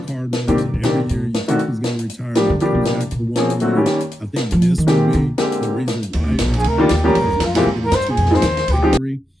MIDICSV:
0, 0, Header, 1, 5, 480
1, 0, Start_track
1, 0, Key_signature, -3, "major"
1, 0, Tempo, 252845
1, 148, Time_signature, 4, 2, 24, 8
1, 17036, End_track
2, 0, Start_track
2, 0, Title_t, "Trumpet"
2, 0, Program_c, 0, 56
2, 12478, Note_on_c, 0, 68, 85
2, 12680, Note_on_c, 0, 70, 91
2, 12709, Note_off_c, 0, 68, 0
2, 12910, Note_off_c, 0, 70, 0
2, 12921, Note_on_c, 0, 67, 80
2, 13380, Note_on_c, 0, 70, 111
2, 13409, Note_off_c, 0, 67, 0
2, 14135, Note_on_c, 0, 65, 77
2, 14164, Note_off_c, 0, 70, 0
2, 14581, Note_off_c, 0, 65, 0
2, 14901, Note_on_c, 0, 70, 92
2, 15080, Note_on_c, 0, 72, 94
2, 15108, Note_off_c, 0, 70, 0
2, 15330, Note_off_c, 0, 72, 0
2, 15372, Note_on_c, 0, 68, 82
2, 15843, Note_on_c, 0, 72, 100
2, 15871, Note_off_c, 0, 68, 0
2, 16549, Note_on_c, 0, 67, 76
2, 16577, Note_off_c, 0, 72, 0
2, 16987, Note_off_c, 0, 67, 0
2, 17036, End_track
3, 0, Start_track
3, 0, Title_t, "Upright piano"
3, 0, Program_c, 1, 0
3, 902, Note_on_c, 1, 51, 62
3, 913, Note_on_c, 1, 58, 61
3, 922, Note_on_c, 1, 60, 61
3, 922, Note_on_c, 1, 67, 65
3, 923, Note_on_c, 1, 62, 53
3, 1086, Note_off_c, 1, 51, 0
3, 1091, Note_off_c, 1, 58, 0
3, 1096, Note_off_c, 1, 60, 0
3, 1096, Note_off_c, 1, 67, 0
3, 1097, Note_off_c, 1, 62, 0
3, 1590, Note_on_c, 1, 51, 56
3, 1594, Note_on_c, 1, 60, 52
3, 1599, Note_on_c, 1, 58, 57
3, 1601, Note_on_c, 1, 62, 55
3, 1612, Note_on_c, 1, 67, 64
3, 1840, Note_off_c, 1, 51, 0
3, 1842, Note_off_c, 1, 60, 0
3, 1844, Note_off_c, 1, 58, 0
3, 1845, Note_off_c, 1, 62, 0
3, 1851, Note_off_c, 1, 67, 0
3, 2809, Note_on_c, 1, 57, 55
3, 2813, Note_on_c, 1, 51, 66
3, 2815, Note_on_c, 1, 60, 55
3, 2825, Note_on_c, 1, 62, 55
3, 2835, Note_on_c, 1, 66, 75
3, 3000, Note_off_c, 1, 57, 0
3, 3003, Note_off_c, 1, 51, 0
3, 3003, Note_off_c, 1, 60, 0
3, 3008, Note_off_c, 1, 62, 0
3, 3014, Note_off_c, 1, 66, 0
3, 4476, Note_on_c, 1, 53, 54
3, 4478, Note_on_c, 1, 55, 52
3, 4489, Note_on_c, 1, 58, 49
3, 4496, Note_on_c, 1, 62, 50
3, 4497, Note_on_c, 1, 67, 61
3, 4724, Note_off_c, 1, 53, 0
3, 4724, Note_off_c, 1, 55, 0
3, 4730, Note_off_c, 1, 58, 0
3, 4733, Note_off_c, 1, 62, 0
3, 4734, Note_off_c, 1, 67, 0
3, 4957, Note_on_c, 1, 55, 55
3, 4958, Note_on_c, 1, 53, 54
3, 4971, Note_on_c, 1, 62, 55
3, 4974, Note_on_c, 1, 58, 54
3, 4974, Note_on_c, 1, 67, 64
3, 5656, Note_off_c, 1, 55, 0
3, 5657, Note_off_c, 1, 53, 0
3, 5663, Note_off_c, 1, 62, 0
3, 5665, Note_off_c, 1, 58, 0
3, 5665, Note_off_c, 1, 67, 0
3, 6391, Note_on_c, 1, 53, 60
3, 6396, Note_on_c, 1, 58, 53
3, 6406, Note_on_c, 1, 60, 59
3, 6410, Note_on_c, 1, 61, 52
3, 6410, Note_on_c, 1, 68, 67
3, 6641, Note_off_c, 1, 53, 0
3, 6643, Note_off_c, 1, 58, 0
3, 6648, Note_off_c, 1, 60, 0
3, 6650, Note_off_c, 1, 61, 0
3, 6651, Note_off_c, 1, 68, 0
3, 6853, Note_on_c, 1, 50, 57
3, 6858, Note_on_c, 1, 54, 56
3, 6864, Note_on_c, 1, 57, 50
3, 6874, Note_on_c, 1, 60, 55
3, 6882, Note_on_c, 1, 66, 63
3, 7112, Note_off_c, 1, 50, 0
3, 7114, Note_off_c, 1, 54, 0
3, 7118, Note_off_c, 1, 57, 0
3, 7122, Note_off_c, 1, 60, 0
3, 7126, Note_off_c, 1, 66, 0
3, 7138, Note_on_c, 1, 51, 58
3, 7147, Note_on_c, 1, 55, 56
3, 7153, Note_on_c, 1, 58, 51
3, 7154, Note_on_c, 1, 61, 54
3, 7165, Note_on_c, 1, 67, 62
3, 7567, Note_off_c, 1, 51, 0
3, 7572, Note_off_c, 1, 55, 0
3, 7575, Note_off_c, 1, 58, 0
3, 7576, Note_off_c, 1, 61, 0
3, 7581, Note_off_c, 1, 67, 0
3, 9242, Note_on_c, 1, 51, 60
3, 9250, Note_on_c, 1, 56, 57
3, 9257, Note_on_c, 1, 60, 54
3, 9265, Note_on_c, 1, 58, 54
3, 9267, Note_on_c, 1, 67, 71
3, 9736, Note_off_c, 1, 51, 0
3, 9740, Note_off_c, 1, 56, 0
3, 9743, Note_off_c, 1, 60, 0
3, 9747, Note_off_c, 1, 58, 0
3, 9748, Note_off_c, 1, 67, 0
3, 10209, Note_on_c, 1, 50, 55
3, 10213, Note_on_c, 1, 56, 49
3, 10217, Note_on_c, 1, 58, 52
3, 10225, Note_on_c, 1, 60, 49
3, 10230, Note_on_c, 1, 67, 64
3, 10921, Note_off_c, 1, 50, 0
3, 10923, Note_off_c, 1, 56, 0
3, 10925, Note_off_c, 1, 58, 0
3, 10929, Note_off_c, 1, 60, 0
3, 10931, Note_off_c, 1, 67, 0
3, 12874, Note_on_c, 1, 51, 89
3, 12894, Note_on_c, 1, 55, 81
3, 12901, Note_on_c, 1, 58, 77
3, 12903, Note_on_c, 1, 62, 74
3, 12909, Note_on_c, 1, 65, 91
3, 13071, Note_off_c, 1, 51, 0
3, 13081, Note_off_c, 1, 55, 0
3, 13085, Note_off_c, 1, 58, 0
3, 13086, Note_off_c, 1, 62, 0
3, 13089, Note_off_c, 1, 65, 0
3, 13362, Note_on_c, 1, 53, 75
3, 13372, Note_on_c, 1, 55, 74
3, 13373, Note_on_c, 1, 58, 68
3, 13383, Note_on_c, 1, 61, 75
3, 13385, Note_on_c, 1, 67, 87
3, 13555, Note_off_c, 1, 53, 0
3, 13560, Note_off_c, 1, 55, 0
3, 13561, Note_off_c, 1, 58, 0
3, 13566, Note_off_c, 1, 61, 0
3, 13567, Note_off_c, 1, 67, 0
3, 14349, Note_on_c, 1, 52, 72
3, 14358, Note_on_c, 1, 56, 70
3, 14358, Note_on_c, 1, 58, 75
3, 14370, Note_on_c, 1, 60, 70
3, 14375, Note_on_c, 1, 67, 84
3, 14529, Note_off_c, 1, 52, 0
3, 14533, Note_off_c, 1, 56, 0
3, 14533, Note_off_c, 1, 58, 0
3, 14539, Note_off_c, 1, 60, 0
3, 14542, Note_off_c, 1, 67, 0
3, 15771, Note_on_c, 1, 53, 67
3, 15776, Note_on_c, 1, 56, 64
3, 15783, Note_on_c, 1, 63, 57
3, 15785, Note_on_c, 1, 60, 68
3, 15798, Note_on_c, 1, 68, 70
3, 15959, Note_off_c, 1, 53, 0
3, 15962, Note_off_c, 1, 56, 0
3, 15965, Note_off_c, 1, 63, 0
3, 15966, Note_off_c, 1, 60, 0
3, 15973, Note_off_c, 1, 68, 0
3, 16752, Note_on_c, 1, 56, 64
3, 16754, Note_on_c, 1, 53, 75
3, 16754, Note_on_c, 1, 60, 71
3, 16761, Note_on_c, 1, 63, 70
3, 16778, Note_on_c, 1, 67, 83
3, 17036, Note_off_c, 1, 53, 0
3, 17036, Note_off_c, 1, 56, 0
3, 17036, Note_off_c, 1, 60, 0
3, 17036, Note_off_c, 1, 63, 0
3, 17036, Note_off_c, 1, 67, 0
3, 17036, End_track
4, 0, Start_track
4, 0, Title_t, "Upright bass"
4, 0, Program_c, 2, 32
4, 919, Note_on_c, 2, 48, 86
4, 1360, Note_off_c, 2, 48, 0
4, 1399, Note_on_c, 2, 46, 77
4, 2028, Note_off_c, 2, 46, 0
4, 2098, Note_on_c, 2, 45, 75
4, 2353, Note_off_c, 2, 45, 0
4, 4744, Note_on_c, 2, 50, 98
4, 5192, Note_off_c, 2, 50, 0
4, 5216, Note_on_c, 2, 48, 81
4, 5857, Note_off_c, 2, 48, 0
4, 5920, Note_on_c, 2, 46, 74
4, 6185, Note_off_c, 2, 46, 0
4, 8585, Note_on_c, 2, 53, 105
4, 9032, Note_off_c, 2, 53, 0
4, 9074, Note_on_c, 2, 51, 90
4, 9705, Note_off_c, 2, 51, 0
4, 9769, Note_on_c, 2, 50, 100
4, 9930, Note_off_c, 2, 50, 0
4, 11665, Note_on_c, 2, 39, 89
4, 11832, Note_off_c, 2, 39, 0
4, 11832, Note_on_c, 2, 38, 65
4, 11990, Note_off_c, 2, 38, 0
4, 12003, Note_on_c, 2, 34, 68
4, 12145, Note_off_c, 2, 34, 0
4, 12166, Note_on_c, 2, 34, 88
4, 12605, Note_off_c, 2, 34, 0
4, 12616, Note_on_c, 2, 38, 81
4, 13087, Note_off_c, 2, 38, 0
4, 13112, Note_on_c, 2, 39, 98
4, 13575, Note_off_c, 2, 39, 0
4, 13587, Note_on_c, 2, 43, 91
4, 13743, Note_off_c, 2, 43, 0
4, 13743, Note_on_c, 2, 41, 69
4, 13877, Note_off_c, 2, 41, 0
4, 13888, Note_on_c, 2, 37, 73
4, 14034, Note_off_c, 2, 37, 0
4, 14045, Note_on_c, 2, 41, 86
4, 14521, Note_off_c, 2, 41, 0
4, 14547, Note_on_c, 2, 40, 78
4, 15012, Note_off_c, 2, 40, 0
4, 15028, Note_on_c, 2, 43, 96
4, 15492, Note_off_c, 2, 43, 0
4, 15518, Note_on_c, 2, 41, 84
4, 15978, Note_off_c, 2, 41, 0
4, 15999, Note_on_c, 2, 39, 94
4, 16458, Note_off_c, 2, 39, 0
4, 16482, Note_on_c, 2, 38, 85
4, 16940, Note_off_c, 2, 38, 0
4, 16961, Note_on_c, 2, 36, 100
4, 17036, Note_off_c, 2, 36, 0
4, 17036, End_track
5, 0, Start_track
5, 0, Title_t, "Drums"
5, 144, Note_on_c, 9, 42, 41
5, 334, Note_off_c, 9, 42, 0
5, 622, Note_on_c, 9, 42, 48
5, 626, Note_on_c, 9, 38, 81
5, 812, Note_off_c, 9, 42, 0
5, 816, Note_off_c, 9, 38, 0
5, 911, Note_on_c, 9, 42, 45
5, 1101, Note_off_c, 9, 42, 0
5, 1102, Note_on_c, 9, 42, 37
5, 1292, Note_off_c, 9, 42, 0
5, 1582, Note_on_c, 9, 42, 53
5, 1586, Note_on_c, 9, 38, 78
5, 1772, Note_off_c, 9, 42, 0
5, 1776, Note_off_c, 9, 38, 0
5, 2074, Note_on_c, 9, 42, 44
5, 2264, Note_off_c, 9, 42, 0
5, 2551, Note_on_c, 9, 42, 54
5, 2555, Note_on_c, 9, 38, 84
5, 2741, Note_off_c, 9, 42, 0
5, 2745, Note_off_c, 9, 38, 0
5, 2817, Note_on_c, 9, 42, 48
5, 3006, Note_off_c, 9, 42, 0
5, 3021, Note_on_c, 9, 42, 40
5, 3210, Note_off_c, 9, 42, 0
5, 3492, Note_on_c, 9, 42, 50
5, 3496, Note_on_c, 9, 38, 80
5, 3682, Note_off_c, 9, 42, 0
5, 3686, Note_off_c, 9, 38, 0
5, 3774, Note_on_c, 9, 42, 41
5, 3964, Note_off_c, 9, 42, 0
5, 3979, Note_on_c, 9, 42, 45
5, 4168, Note_off_c, 9, 42, 0
5, 4467, Note_on_c, 9, 42, 51
5, 4470, Note_on_c, 9, 38, 82
5, 4656, Note_off_c, 9, 42, 0
5, 4660, Note_off_c, 9, 38, 0
5, 4940, Note_on_c, 9, 42, 42
5, 5130, Note_off_c, 9, 42, 0
5, 5416, Note_on_c, 9, 42, 53
5, 5420, Note_on_c, 9, 38, 79
5, 5606, Note_off_c, 9, 42, 0
5, 5610, Note_off_c, 9, 38, 0
5, 5703, Note_on_c, 9, 42, 47
5, 5893, Note_off_c, 9, 42, 0
5, 5901, Note_on_c, 9, 42, 42
5, 6091, Note_off_c, 9, 42, 0
5, 6370, Note_on_c, 9, 42, 53
5, 6374, Note_on_c, 9, 38, 81
5, 6560, Note_off_c, 9, 42, 0
5, 6564, Note_off_c, 9, 38, 0
5, 6642, Note_on_c, 9, 42, 47
5, 6832, Note_off_c, 9, 42, 0
5, 6835, Note_on_c, 9, 42, 42
5, 7025, Note_off_c, 9, 42, 0
5, 7323, Note_on_c, 9, 42, 54
5, 7327, Note_on_c, 9, 38, 77
5, 7513, Note_off_c, 9, 42, 0
5, 7517, Note_off_c, 9, 38, 0
5, 7604, Note_on_c, 9, 42, 45
5, 7794, Note_off_c, 9, 42, 0
5, 7811, Note_on_c, 9, 42, 44
5, 8001, Note_off_c, 9, 42, 0
5, 8281, Note_on_c, 9, 42, 59
5, 8285, Note_on_c, 9, 38, 82
5, 8471, Note_off_c, 9, 42, 0
5, 8474, Note_off_c, 9, 38, 0
5, 8556, Note_on_c, 9, 42, 50
5, 8746, Note_off_c, 9, 42, 0
5, 8767, Note_on_c, 9, 42, 46
5, 8957, Note_off_c, 9, 42, 0
5, 9256, Note_on_c, 9, 42, 56
5, 9260, Note_on_c, 9, 38, 77
5, 9446, Note_off_c, 9, 42, 0
5, 9450, Note_off_c, 9, 38, 0
5, 9736, Note_on_c, 9, 42, 42
5, 9926, Note_off_c, 9, 42, 0
5, 10211, Note_on_c, 9, 42, 57
5, 10215, Note_on_c, 9, 38, 90
5, 10401, Note_off_c, 9, 42, 0
5, 10404, Note_off_c, 9, 38, 0
5, 10481, Note_on_c, 9, 42, 50
5, 10671, Note_off_c, 9, 42, 0
5, 10682, Note_on_c, 9, 42, 47
5, 10871, Note_off_c, 9, 42, 0
5, 11155, Note_on_c, 9, 42, 53
5, 11159, Note_on_c, 9, 38, 82
5, 11345, Note_off_c, 9, 42, 0
5, 11349, Note_off_c, 9, 38, 0
5, 11443, Note_on_c, 9, 42, 46
5, 11633, Note_off_c, 9, 42, 0
5, 11642, Note_on_c, 9, 51, 71
5, 11832, Note_off_c, 9, 51, 0
5, 12123, Note_on_c, 9, 44, 69
5, 12123, Note_on_c, 9, 51, 79
5, 12127, Note_on_c, 9, 38, 80
5, 12313, Note_off_c, 9, 44, 0
5, 12313, Note_off_c, 9, 51, 0
5, 12317, Note_off_c, 9, 38, 0
5, 12408, Note_on_c, 9, 51, 54
5, 12598, Note_off_c, 9, 51, 0
5, 12611, Note_on_c, 9, 51, 65
5, 12801, Note_off_c, 9, 51, 0
5, 13083, Note_on_c, 9, 44, 59
5, 13083, Note_on_c, 9, 51, 85
5, 13087, Note_on_c, 9, 38, 78
5, 13273, Note_off_c, 9, 44, 0
5, 13273, Note_off_c, 9, 51, 0
5, 13277, Note_off_c, 9, 38, 0
5, 13576, Note_on_c, 9, 51, 65
5, 13766, Note_off_c, 9, 51, 0
5, 14050, Note_on_c, 9, 44, 61
5, 14050, Note_on_c, 9, 51, 89
5, 14054, Note_on_c, 9, 38, 77
5, 14240, Note_off_c, 9, 44, 0
5, 14240, Note_off_c, 9, 51, 0
5, 14244, Note_off_c, 9, 38, 0
5, 14334, Note_on_c, 9, 51, 87
5, 14338, Note_on_c, 9, 38, 55
5, 14524, Note_off_c, 9, 51, 0
5, 14527, Note_off_c, 9, 38, 0
5, 15029, Note_on_c, 9, 44, 67
5, 15029, Note_on_c, 9, 51, 78
5, 15033, Note_on_c, 9, 38, 84
5, 15219, Note_off_c, 9, 44, 0
5, 15219, Note_off_c, 9, 51, 0
5, 15223, Note_off_c, 9, 38, 0
5, 15309, Note_on_c, 9, 51, 52
5, 15499, Note_off_c, 9, 51, 0
5, 15514, Note_on_c, 9, 51, 68
5, 15669, Note_on_c, 9, 38, 35
5, 15703, Note_off_c, 9, 51, 0
5, 15828, Note_off_c, 9, 38, 0
5, 15828, Note_on_c, 9, 38, 50
5, 15984, Note_on_c, 9, 44, 61
5, 15984, Note_on_c, 9, 51, 81
5, 15988, Note_off_c, 9, 38, 0
5, 15988, Note_on_c, 9, 38, 84
5, 16174, Note_off_c, 9, 44, 0
5, 16174, Note_off_c, 9, 51, 0
5, 16178, Note_off_c, 9, 38, 0
5, 16271, Note_on_c, 9, 51, 55
5, 16275, Note_on_c, 9, 38, 61
5, 16461, Note_off_c, 9, 51, 0
5, 16464, Note_off_c, 9, 38, 0
5, 16477, Note_on_c, 9, 51, 69
5, 16667, Note_off_c, 9, 51, 0
5, 16947, Note_on_c, 9, 44, 75
5, 16947, Note_on_c, 9, 51, 82
5, 16951, Note_on_c, 9, 38, 85
5, 17036, Note_off_c, 9, 38, 0
5, 17036, Note_off_c, 9, 44, 0
5, 17036, Note_off_c, 9, 51, 0
5, 17036, End_track
0, 0, End_of_file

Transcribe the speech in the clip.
Cardinals and every year you think he's going to retire, but he comes back for one more year. I think this will be the reason why he retires because he did get his 200th victory,